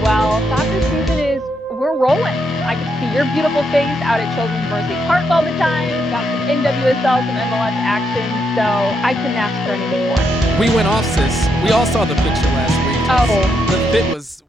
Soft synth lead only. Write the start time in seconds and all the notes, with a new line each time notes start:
0.08 B4
0.19 C5
1.60 C5
2.10 D#5
2.61 F#5
2.86 G#5
3.63 G#5
4.15 F#5
4.90 E5
5.15 D#5
5.65 B4
5.90 D#5
6.65 F#5
7.15 G#5
7.40 G#5
7.65 A5
8.16 A5
8.90 G#5
9.15 F#5
9.65 B4
9.90 C#5
10.16 D#5
10.40 E5
10.65 F#5
11.17 G#5
11.65 E5
11.92 F#5
12.17 G#5
12.67 B5
13.18 C#6
13.69 C#5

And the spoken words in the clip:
well. Soccer season is we're rolling. I get to see your beautiful face out at Children's Mercy Park all the time. Got some NWSL, some MLS action, so I couldn't ask for anything more. We went off, sis. We all saw the picture last week. Oh. The fit was